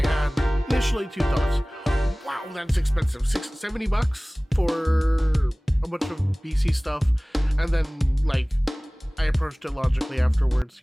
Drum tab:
CC |x----------x----|----------------|----------------|----------------|
HH |----------------|xxxxxxxxxxxxxxxx|xxxxxxxxxxxxxxxx|xxxxxxxxxxxxxxxx|
SD |o-o-o--oo--o----|----o-------o--o|----o-------o--o|----o-------o--o|
BD |o-o-o--oo--o----|o-o-----o--o----|o-o-----o-o-----|o-o-----o--o----|